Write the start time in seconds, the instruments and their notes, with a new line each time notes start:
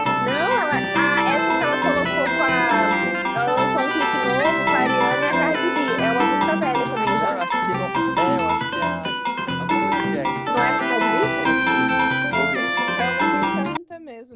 0.05 fingered electric bass C2, trombone C3, nylon-string guitar D4, clean electric guitar A4, muted trumpet A4, low conga, low agogo, maracas
0.17 fingered electric bass C2
0.27 trombone B2, muted trumpet G4, clean electric guitar B4, low conga, maracas
0.40 clean electric guitar B4
0.50 nylon-string guitar B3, low agogo, maracas
0.71 fingered electric bass C2, trombone G3, nylon-string guitar C4, clean electric guitar G4, muted trumpet D5, low conga, maracas
0.84 high conga
0.94 fingered electric bass C2, nylon-string guitar E4, clean electric guitar C5, low agogo, maracas
1.07 nylon-string guitar C4
1.16 clean electric guitar A4, low agogo, maracas
1.28 trombone E3, nylon-string guitar A3, muted trumpet C5, high conga
1.38 clean electric guitar A4, maracas
1.50 nylon-string guitar C4, low agogo
1.59 muted trumpet A4, clean electric guitar B4, low conga, maracas
1.64 trombone C3
1.72 nylon-string guitar D4, clean electric guitar C5
1.82 fingered electric bass F2, nylon-string guitar D4, muted trumpet A4, low agogo, maracas
1.86 trombone C3
1.94 fingered electric bass F2
2.04 nylon-string guitar C4, clean electric guitar B4, muted trumpet E5, high conga, low conga, maracas
2.10 trombone G3
2.15 maracas
2.25 nylon-string guitar B3, muted trumpet C5, low agogo, maracas
2.29 trombone E3
2.39 clean electric guitar C5
2.47 fingered electric bass F2, nylon-string guitar C4, clean electric guitar B4, low conga, maracas
2.59 high conga
2.69 fingered electric bass G2, nylon-string guitar E4, clean electric guitar A4, muted trumpet C5, high conga, low agogo, maracas
2.74 trombone F3
2.81 nylon-string guitar D4, high conga
2.91 clean electric guitar G4, low agogo, maracas
3.02 nylon-string guitar B3, high conga, maracas
3.14 clean electric guitar F4, maracas
3.25 nylon-string guitar C4, clean electric guitar G4, low agogo
3.36 low conga, maracas
3.47 nylon-string guitar D4, clean electric guitar A4
3.56 fingered electric bass C2, trombone C3, muted trumpet A4, clean electric guitar A4, muted nylon-string guitar stroke, low agogo, maracas
3.77 trombone B2, nylon-string guitar C4, muted trumpet G4, clean electric guitar G4, maracas
3.91 clean electric guitar B4, maracas
4.01 nylon-string guitar B3, clean electric guitar A4, low agogo, maracas
4.13 high conga
4.23 fingered electric bass C2, nylon-string guitar C4, clean electric guitar G4, low conga, maracas
4.36 maracas
4.42 fingered electric bass C2, trombone G3, nylon-string guitar E4, clean electric guitar C5, muted trumpet E5, low agogo
4.46 maracas
4.54 fingered electric bass C2, nylon-string guitar C4
4.67 clean electric guitar A4, high conga, low agogo, maracas
4.78 fingered electric bass C3, nylon-string guitar A3
4.86 fingered electric bass C2, trombone G3, clean electric guitar A4, muted trumpet D5, maracas
5.00 nylon-string guitar C4, low agogo
5.11 clean electric guitar B4, low conga, maracas
5.21 nylon-string guitar D4, clean electric guitar C5
5.31 fingered electric bass F2, trombone E3, nylon-string guitar D4, muted trumpet C5, low agogo, maracas
5.44 maracas
5.53 trombone C3, nylon-string guitar C4, muted trumpet A4, clean electric guitar B4, maracas
5.66 maracas
5.76 nylon-string guitar B3, low agogo, maracas
5.88 clean electric guitar C5, high conga
5.97 fingered electric bass F2, trombone C3, nylon-string guitar C4, muted trumpet G4, clean electric guitar B4, low conga, maracas
6.10 maracas
6.19 fingered electric bass G2, nylon-string guitar E4, clean electric guitar A4, low agogo, maracas
6.29 fingered electric bass G2, nylon-string guitar D4
6.41 clean electric guitar G4, high conga, low agogo, maracas
6.51 fingered electric bass G3, nylon-string guitar B3
6.62 fingered electric bass D2, clean electric guitar F4, maracas
6.75 nylon-string guitar C4, clean electric guitar G4, low agogo
6.85 low conga, maracas
6.97 clean electric guitar A4
7.05 fingered electric bass C2, clean electric guitar A4, low agogo, maracas
7.09 nylon-string guitar D4
7.18 maracas
7.29 nylon-string guitar C4, maracas
7.40 clean electric guitar C5, maracas
7.50 nylon-string guitar B3, clean electric guitar A4, low agogo, maracas
7.62 high conga
7.72 fingered electric bass C2, nylon-string guitar C4, clean electric guitar G4, low conga, maracas
7.84 maracas
7.94 fingered electric bass C2, nylon-string guitar E4, clean electric guitar C5, low agogo, maracas
8.05 fingered electric bass C2, nylon-string guitar C4
8.16 clean electric guitar A4, high conga, low agogo, maracas
8.27 fingered electric bass C3, nylon-string guitar A3
8.38 fingered electric bass E2, clean electric guitar A4, maracas
8.49 nylon-string guitar C4, low agogo
8.60 clean electric guitar B4, low conga, maracas
8.72 nylon-string guitar D4, clean electric guitar C5
8.82 fingered electric bass F2, nylon-string guitar D4, low agogo, maracas
8.93 maracas
9.04 nylon-string guitar C4, clean electric guitar B4, high conga, maracas
9.16 maracas
9.25 nylon-string guitar B3, low agogo, maracas
9.38 clean electric guitar C5, high conga
9.47 fingered electric bass F2, nylon-string guitar C4, clean electric guitar B4, low conga, maracas
9.61 high conga, maracas
9.69 fingered electric bass G2, nylon-string guitar E4, clean electric guitar A4, low agogo, maracas
9.81 fingered electric bass G2, nylon-string guitar D4, high conga, maracas
9.92 clean electric guitar G4, high conga, low agogo, maracas
10.03 fingered electric bass G3, nylon-string guitar B3, low conga, maracas
10.14 fingered electric bass D2, maracas
10.25 nylon-string guitar C4, clean electric guitar G4, low agogo, maracas
10.35 low conga, maracas
10.46 nylon-string guitar D4, clean electric guitar A4, maracas
10.56 fingered electric bass C2, trombone E3, nylon-string guitar D4, clean electric guitar A4, muted trumpet C5, low agogo, maracas
10.78 trombone E3, nylon-string guitar C4, clean electric guitar G4, muted trumpet B4, maracas
10.89 clean electric guitar B4, maracas
10.99 nylon-string guitar B3, clean electric guitar A4, low agogo, maracas
11.12 high conga
11.22 fingered electric bass C2, nylon-string guitar C4, clean electric guitar G4, low conga, maracas
11.32 maracas
11.44 fingered electric bass C2, trombone C4, nylon-string guitar E4, clean electric guitar C5, muted trumpet G5, low agogo, maracas
11.56 fingered electric bass C2
11.66 clean electric guitar A4, high conga, low agogo, maracas
11.78 fingered electric bass C3, nylon-string guitar A3
11.88 fingered electric bass E2, trombone C4, clean electric guitar A4, muted trumpet G5, maracas
11.99 nylon-string guitar C4, low agogo
12.10 clean electric guitar B4, low conga, maracas
12.22 nylon-string guitar D4, muted clean electric guitar stroke
12.31 fingered electric bass F2, trombone A3, nylon-string guitar D4, muted trumpet F5, low agogo, maracas
12.54 trombone F3, nylon-string guitar C4, muted trumpet D5, maracas
12.64 maracas
12.75 nylon-string guitar B3, low agogo, maracas
12.88 clean electric guitar C5, high conga
12.97 fingered electric bass F2, trombone F3, nylon-string guitar C4, clean electric guitar B4, muted trumpet C5, maracas
13.19 fingered electric bass G2, nylon-string guitar E4, clean electric guitar A4, low agogo, maracas
13.32 fingered electric bass G2, nylon-string guitar D4
13.41 clean electric guitar G4, high conga, low agogo, maracas
13.54 fingered electric bass G3, nylon-string guitar B3
13.65 fingered electric bass D2, clean electric guitar F4, maracas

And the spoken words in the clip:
Não, ela. Ah, essa que ela colocou com a. Ela lançou um clipe novo com a Ariana e a Cardi B. É uma música velha também Não, já. eu acho que não. É, eu acho que é a... alguma coisa Jackson. Não é com Cardi é B? com Como é que. Vou ver. É uma que canta mesmo.